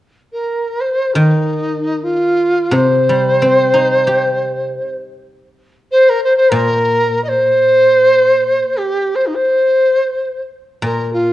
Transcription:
0.33 0.82 A#4 medium
0.81 1.16 C5 medium
1.14 3.20 D#3 soft
1.14 2.05 D#4 medium
2.03 2.75 F4 medium
2.71 4.75 C3 soft
2.71 4.98 C5 medium
3.09 4.43 G3 soft
3.42 4.77 C4 soft
3.74 5.09 D#4 soft
4.07 5.42 G4 soft
5.91 6.11 C5 medium
6.09 6.23 A#4 medium
6.24 6.36 C5 medium
6.37 6.51 C5 medium
6.50 8.59 A#2 medium
6.50 7.23 A#4 medium
7.24 7.30 D#5 medium
7.28 8.79 C5 medium
8.77 9.17 G4 medium
9.15 9.28 C5 medium
9.27 9.37 D#4 medium
9.35 10.42 C5 medium
10.82 11.32 A#2 soft
10.82 11.10 A#4 medium
11.13 11.32 F4 medium

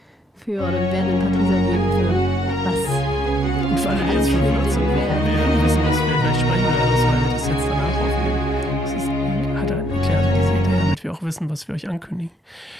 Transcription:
0.58 2.83 F#1 soft
0.58 2.83 F#2 soft
0.58 2.90 F#2 soft
0.58 1.32 C#4 soft
0.58 0.95 C#4 soft
0.58 0.95 F#4 soft
0.58 1.32 C#5 soft
0.97 1.36 A#3 soft
0.97 2.48 C#4 soft
0.97 1.36 A#4 soft
1.35 1.74 C#4 soft
1.35 2.10 F#4 soft
1.35 1.74 F#4 soft
1.35 1.74 A#4 soft
1.35 1.73 A#5 soft
1.73 2.12 A#3 soft
1.73 2.11 G#4 soft
1.73 2.90 A#4 soft
1.73 2.12 A#4 soft
1.73 2.12 G#5 medium
2.11 2.47 C#4 soft
2.11 2.49 F#4 soft
2.11 2.90 F#4 soft
2.11 2.47 F#4 soft
2.11 2.50 F#5 soft
2.48 2.87 A#3 soft
2.48 5.13 C#4 soft
2.48 2.86 A#4 soft
2.48 2.87 A#4 soft
2.48 2.87 A#5 medium
2.86 5.06 C#2 soft
2.86 5.13 C#3 soft
2.86 5.07 C#3 soft
2.86 3.22 C#4 soft
2.86 3.22 F4 soft
2.86 3.42 G#4 soft
2.86 3.42 G#5 medium
3.25 3.61 B3 soft
3.25 4.71 B3 soft
3.25 3.62 G#4 soft
3.42 3.60 F#4 soft
3.42 3.62 F#5 soft
3.60 3.98 C#4 soft
3.60 3.97 F4 soft
3.60 4.33 F4 soft
3.60 3.98 F4 soft
3.60 3.98 F5 medium
3.97 4.35 B3 soft
3.97 4.34 D#4 soft
3.97 5.13 G#4 soft
3.97 4.35 G#4 soft
3.97 4.35 D#5 medium
4.34 4.72 C#4 soft
4.34 4.71 C#4 soft
4.34 5.13 F4 soft
4.34 4.71 F4 soft
4.34 4.72 C#5 medium
4.71 5.09 B3 soft
4.71 5.13 B3 soft
4.71 5.11 B3 soft
4.71 5.10 G#4 soft
4.71 5.10 B4 medium
5.08 6.20 D#2 soft
5.08 6.27 D#3 soft
5.08 6.20 D#3 medium
5.08 6.20 A#3 soft
5.08 5.84 D#4 medium
5.08 6.20 F#4 soft
5.08 5.85 D#5 medium
5.48 5.84 D#4 soft
5.84 7.02 D#4 soft
5.84 7.03 F#4 soft
5.84 6.23 B4 medium
5.84 6.24 B5 medium
6.23 7.45 B1 soft
6.23 7.48 B2 soft
6.23 7.44 B2 soft
6.23 7.44 D#4 soft
6.23 7.42 F#4 soft
6.23 7.44 A#4 medium
6.23 7.45 A#5 medium
6.64 7.48 B3 soft
7.03 7.48 D#4 soft
7.03 8.25 F#4 soft
7.44 9.66 C#2 soft
7.44 8.66 C#3 soft
7.44 9.67 C#3 soft
7.44 8.66 G#3 soft
7.44 8.66 F#4 soft
7.44 8.65 G#4 soft
7.44 8.66 G#5 medium
7.86 9.06 G#3 soft
8.26 8.71 F#4 soft
8.67 9.94 C#3 soft
8.67 9.68 G#3 soft
8.67 9.70 F4 soft
9.08 9.94 G#3 soft
9.49 9.94 F4 soft
9.49 9.94 G#4 soft
9.90 10.95 F#1 soft
9.90 10.95 F#2 soft
9.90 10.95 F#2 medium
9.90 10.28 C#4 soft
9.90 10.66 C#4 soft
9.90 10.28 F#4 soft
9.90 10.66 C#5 medium
10.30 10.95 F#3 soft
10.30 10.70 A#3 soft
10.30 10.70 A#4 soft
10.69 10.95 C#4 soft
10.69 10.95 F#4 soft
10.69 10.95 A#4 soft
10.69 10.95 A#5 medium

